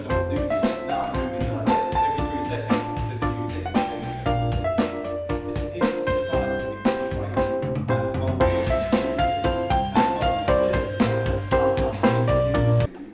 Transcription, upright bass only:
0, 0, Header, 1, 3, 480
1, 0, Start_track
1, 0, Key_signature, -1, "major"
1, 0, Tempo, 518583
1, 96, Time_signature, 4, 2, 24, 8
1, 11904, End_track
2, 0, Start_track
2, 0, Title_t, "Upright bass"
2, 0, Program_c, 0, 32
2, 100, Note_on_c, 0, 29, 99
2, 304, Note_off_c, 0, 29, 0
2, 336, Note_on_c, 0, 36, 73
2, 748, Note_off_c, 0, 36, 0
2, 827, Note_on_c, 0, 36, 86
2, 1029, Note_off_c, 0, 36, 0
2, 1304, Note_on_c, 0, 33, 83
2, 1507, Note_off_c, 0, 33, 0
2, 1548, Note_on_c, 0, 40, 89
2, 1749, Note_off_c, 0, 40, 0
2, 1782, Note_on_c, 0, 39, 84
2, 1986, Note_off_c, 0, 39, 0
2, 2021, Note_on_c, 0, 38, 96
2, 2226, Note_off_c, 0, 38, 0
2, 2268, Note_on_c, 0, 33, 78
2, 2675, Note_off_c, 0, 33, 0
2, 2746, Note_on_c, 0, 33, 91
2, 3155, Note_off_c, 0, 33, 0
2, 3221, Note_on_c, 0, 29, 86
2, 3426, Note_off_c, 0, 29, 0
2, 3465, Note_on_c, 0, 36, 82
2, 3669, Note_off_c, 0, 36, 0
2, 3695, Note_on_c, 0, 35, 86
2, 3903, Note_off_c, 0, 35, 0
2, 3944, Note_on_c, 0, 34, 92
2, 4148, Note_off_c, 0, 34, 0
2, 4185, Note_on_c, 0, 41, 81
2, 4595, Note_off_c, 0, 41, 0
2, 4670, Note_on_c, 0, 41, 74
2, 4872, Note_off_c, 0, 41, 0
2, 5144, Note_on_c, 0, 38, 94
2, 5349, Note_off_c, 0, 38, 0
2, 5623, Note_on_c, 0, 41, 87
2, 5829, Note_off_c, 0, 41, 0
2, 5865, Note_on_c, 0, 36, 112
2, 6070, Note_off_c, 0, 36, 0
2, 6095, Note_on_c, 0, 31, 73
2, 6510, Note_off_c, 0, 31, 0
2, 6587, Note_on_c, 0, 31, 95
2, 6894, Note_off_c, 0, 31, 0
2, 7059, Note_on_c, 0, 28, 78
2, 7164, Note_off_c, 0, 28, 0
2, 7186, Note_on_c, 0, 31, 80
2, 7288, Note_off_c, 0, 31, 0
2, 7304, Note_on_c, 0, 31, 82
2, 7509, Note_off_c, 0, 31, 0
2, 7538, Note_on_c, 0, 30, 94
2, 7746, Note_off_c, 0, 30, 0
2, 7781, Note_on_c, 0, 29, 107
2, 7987, Note_off_c, 0, 29, 0
2, 8027, Note_on_c, 0, 36, 82
2, 8435, Note_off_c, 0, 36, 0
2, 8511, Note_on_c, 0, 38, 95
2, 8917, Note_off_c, 0, 38, 0
2, 8983, Note_on_c, 0, 36, 107
2, 9187, Note_off_c, 0, 36, 0
2, 9223, Note_on_c, 0, 36, 91
2, 9427, Note_off_c, 0, 36, 0
2, 9464, Note_on_c, 0, 37, 85
2, 9668, Note_off_c, 0, 37, 0
2, 9704, Note_on_c, 0, 36, 110
2, 9907, Note_off_c, 0, 36, 0
2, 9941, Note_on_c, 0, 31, 88
2, 10145, Note_off_c, 0, 31, 0
2, 10187, Note_on_c, 0, 33, 110
2, 10388, Note_off_c, 0, 33, 0
2, 10422, Note_on_c, 0, 31, 100
2, 10830, Note_off_c, 0, 31, 0
2, 10902, Note_on_c, 0, 31, 96
2, 11104, Note_off_c, 0, 31, 0
2, 11140, Note_on_c, 0, 34, 98
2, 11343, Note_off_c, 0, 34, 0
2, 11377, Note_on_c, 0, 35, 107
2, 11581, Note_off_c, 0, 35, 0
2, 11619, Note_on_c, 0, 34, 110
2, 11822, Note_off_c, 0, 34, 0
2, 11851, Note_on_c, 0, 41, 94
2, 11904, Note_off_c, 0, 41, 0
2, 11904, End_track
3, 0, Start_track
3, 0, Title_t, "Muted upright bass strokes"
3, 1195, Note_on_c, 9, 29, 50
3, 1288, Note_off_c, 9, 29, 0
3, 5030, Note_on_c, 9, 29, 46
3, 5123, Note_off_c, 9, 29, 0
3, 5504, Note_on_c, 9, 29, 41
3, 5597, Note_off_c, 9, 29, 0
3, 11904, End_track
0, 0, End_of_file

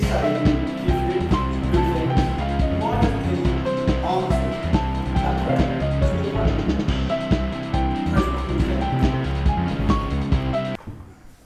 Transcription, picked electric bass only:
0, 0, Header, 1, 2, 480
1, 0, Start_track
1, 0, Tempo, 429185
1, 32, Time_signature, 4, 2, 24, 8
1, 12027, End_track
2, 0, Start_track
2, 0, Title_t, "Picked electric bass"
2, 0, Program_c, 0, 34
2, 28, Note_on_c, 0, 36, 109
2, 223, Note_off_c, 0, 36, 0
2, 506, Note_on_c, 0, 36, 83
2, 701, Note_off_c, 0, 36, 0
2, 990, Note_on_c, 0, 36, 83
2, 1182, Note_off_c, 0, 36, 0
2, 1345, Note_on_c, 0, 40, 82
2, 1442, Note_off_c, 0, 40, 0
2, 1467, Note_on_c, 0, 36, 82
2, 1757, Note_off_c, 0, 36, 0
2, 1824, Note_on_c, 0, 36, 79
2, 1921, Note_off_c, 0, 36, 0
2, 1945, Note_on_c, 0, 36, 115
2, 2235, Note_off_c, 0, 36, 0
2, 2301, Note_on_c, 0, 48, 85
2, 2495, Note_off_c, 0, 48, 0
2, 2545, Note_on_c, 0, 36, 96
2, 2640, Note_off_c, 0, 36, 0
2, 2658, Note_on_c, 0, 37, 93
2, 2950, Note_off_c, 0, 37, 0
2, 3030, Note_on_c, 0, 41, 87
2, 3123, Note_off_c, 0, 41, 0
2, 3266, Note_on_c, 0, 32, 80
2, 3555, Note_off_c, 0, 32, 0
2, 3629, Note_on_c, 0, 41, 90
2, 3722, Note_off_c, 0, 41, 0
2, 3857, Note_on_c, 0, 36, 112
2, 4052, Note_off_c, 0, 36, 0
2, 4333, Note_on_c, 0, 36, 94
2, 4529, Note_off_c, 0, 36, 0
2, 4811, Note_on_c, 0, 36, 95
2, 5008, Note_off_c, 0, 36, 0
2, 5189, Note_on_c, 0, 40, 83
2, 5281, Note_off_c, 0, 40, 0
2, 5293, Note_on_c, 0, 36, 89
2, 5586, Note_off_c, 0, 36, 0
2, 5657, Note_on_c, 0, 36, 81
2, 5753, Note_off_c, 0, 36, 0
2, 5773, Note_on_c, 0, 36, 107
2, 6066, Note_off_c, 0, 36, 0
2, 6142, Note_on_c, 0, 48, 85
2, 6334, Note_off_c, 0, 48, 0
2, 6373, Note_on_c, 0, 48, 99
2, 6471, Note_off_c, 0, 48, 0
2, 6487, Note_on_c, 0, 37, 88
2, 6782, Note_off_c, 0, 37, 0
2, 6855, Note_on_c, 0, 41, 87
2, 6952, Note_off_c, 0, 41, 0
2, 7098, Note_on_c, 0, 32, 80
2, 7389, Note_off_c, 0, 32, 0
2, 7457, Note_on_c, 0, 37, 80
2, 7554, Note_off_c, 0, 37, 0
2, 7697, Note_on_c, 0, 36, 105
2, 7891, Note_off_c, 0, 36, 0
2, 8173, Note_on_c, 0, 36, 86
2, 8369, Note_off_c, 0, 36, 0
2, 8653, Note_on_c, 0, 36, 90
2, 8850, Note_off_c, 0, 36, 0
2, 9014, Note_on_c, 0, 40, 83
2, 9113, Note_off_c, 0, 40, 0
2, 9135, Note_on_c, 0, 36, 84
2, 9429, Note_off_c, 0, 36, 0
2, 9496, Note_on_c, 0, 36, 82
2, 9595, Note_off_c, 0, 36, 0
2, 9614, Note_on_c, 0, 36, 109
2, 9909, Note_off_c, 0, 36, 0
2, 9977, Note_on_c, 0, 48, 86
2, 10174, Note_off_c, 0, 48, 0
2, 10217, Note_on_c, 0, 48, 94
2, 10316, Note_off_c, 0, 48, 0
2, 10342, Note_on_c, 0, 37, 96
2, 10635, Note_off_c, 0, 37, 0
2, 10706, Note_on_c, 0, 41, 97
2, 10802, Note_off_c, 0, 41, 0
2, 10947, Note_on_c, 0, 32, 81
2, 11239, Note_off_c, 0, 32, 0
2, 11310, Note_on_c, 0, 37, 83
2, 11406, Note_off_c, 0, 37, 0
2, 11546, Note_on_c, 0, 36, 110
2, 11742, Note_off_c, 0, 36, 0
2, 12027, End_track
0, 0, End_of_file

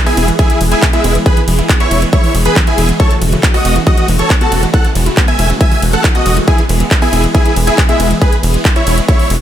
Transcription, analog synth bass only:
0, 0, Header, 1, 2, 480
1, 0, Start_track
1, 0, Key_signature, 4, "major"
1, 0, Tempo, 434783
1, 1390, Time_signature, 4, 2, 24, 8
1, 10389, End_track
2, 0, Start_track
2, 0, Title_t, "Analog synth bass"
2, 0, Program_c, 0, 38
2, 190, Note_on_c, 0, 28, 103
2, 346, Note_off_c, 0, 28, 0
2, 670, Note_on_c, 0, 28, 90
2, 826, Note_off_c, 0, 28, 0
2, 1151, Note_on_c, 0, 28, 103
2, 1306, Note_off_c, 0, 28, 0
2, 1630, Note_on_c, 0, 28, 101
2, 1786, Note_off_c, 0, 28, 0
2, 2111, Note_on_c, 0, 28, 105
2, 2266, Note_off_c, 0, 28, 0
2, 2590, Note_on_c, 0, 28, 94
2, 2746, Note_off_c, 0, 28, 0
2, 3070, Note_on_c, 0, 28, 97
2, 3225, Note_off_c, 0, 28, 0
2, 3550, Note_on_c, 0, 28, 105
2, 3706, Note_off_c, 0, 28, 0
2, 4029, Note_on_c, 0, 28, 101
2, 4185, Note_off_c, 0, 28, 0
2, 4509, Note_on_c, 0, 28, 89
2, 4665, Note_off_c, 0, 28, 0
2, 4990, Note_on_c, 0, 28, 94
2, 5146, Note_off_c, 0, 28, 0
2, 5470, Note_on_c, 0, 28, 103
2, 5625, Note_off_c, 0, 28, 0
2, 5950, Note_on_c, 0, 28, 99
2, 6105, Note_off_c, 0, 28, 0
2, 6429, Note_on_c, 0, 28, 96
2, 6585, Note_off_c, 0, 28, 0
2, 6910, Note_on_c, 0, 28, 97
2, 7066, Note_off_c, 0, 28, 0
2, 7390, Note_on_c, 0, 28, 101
2, 7546, Note_off_c, 0, 28, 0
2, 7871, Note_on_c, 0, 28, 98
2, 8026, Note_off_c, 0, 28, 0
2, 8351, Note_on_c, 0, 28, 90
2, 8506, Note_off_c, 0, 28, 0
2, 8830, Note_on_c, 0, 28, 97
2, 8985, Note_off_c, 0, 28, 0
2, 9309, Note_on_c, 0, 28, 102
2, 9465, Note_off_c, 0, 28, 0
2, 9791, Note_on_c, 0, 28, 98
2, 9946, Note_off_c, 0, 28, 0
2, 10270, Note_on_c, 0, 28, 96
2, 10389, Note_off_c, 0, 28, 0
2, 10389, End_track
0, 0, End_of_file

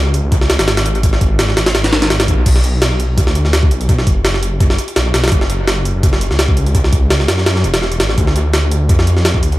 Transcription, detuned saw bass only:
0, 0, Header, 1, 2, 480
1, 0, Start_track
1, 0, Tempo, 357143
1, 1388, Time_signature, 4, 2, 24, 8
1, 12882, End_track
2, 0, Start_track
2, 0, Title_t, "Detuned saw bass"
2, 0, Program_c, 0, 39
2, 0, Note_on_c, 0, 37, 97
2, 297, Note_off_c, 0, 37, 0
2, 317, Note_on_c, 0, 37, 101
2, 776, Note_off_c, 0, 37, 0
2, 796, Note_on_c, 0, 32, 91
2, 2090, Note_off_c, 0, 32, 0
2, 2109, Note_on_c, 0, 32, 86
2, 3176, Note_off_c, 0, 32, 0
2, 3195, Note_on_c, 0, 35, 91
2, 3296, Note_off_c, 0, 35, 0
2, 3307, Note_on_c, 0, 35, 96
2, 4267, Note_on_c, 0, 38, 85
2, 4287, Note_off_c, 0, 35, 0
2, 4987, Note_on_c, 0, 35, 89
2, 5007, Note_off_c, 0, 38, 0
2, 5468, Note_on_c, 0, 30, 97
2, 5488, Note_off_c, 0, 35, 0
2, 6410, Note_off_c, 0, 30, 0
2, 6668, Note_on_c, 0, 35, 89
2, 6886, Note_off_c, 0, 35, 0
2, 6907, Note_on_c, 0, 35, 102
2, 7125, Note_off_c, 0, 35, 0
2, 7148, Note_on_c, 0, 30, 98
2, 7976, Note_off_c, 0, 30, 0
2, 7996, Note_on_c, 0, 30, 96
2, 8456, Note_off_c, 0, 30, 0
2, 8476, Note_on_c, 0, 37, 89
2, 9770, Note_off_c, 0, 37, 0
2, 9790, Note_on_c, 0, 42, 87
2, 10272, Note_on_c, 0, 28, 85
2, 10292, Note_off_c, 0, 42, 0
2, 10751, Note_on_c, 0, 32, 93
2, 10771, Note_off_c, 0, 28, 0
2, 10967, Note_off_c, 0, 32, 0
2, 10991, Note_on_c, 0, 38, 99
2, 11951, Note_on_c, 0, 41, 85
2, 11971, Note_off_c, 0, 38, 0
2, 12668, Note_on_c, 0, 38, 89
2, 12688, Note_off_c, 0, 41, 0
2, 12882, Note_off_c, 0, 38, 0
2, 12882, End_track
0, 0, End_of_file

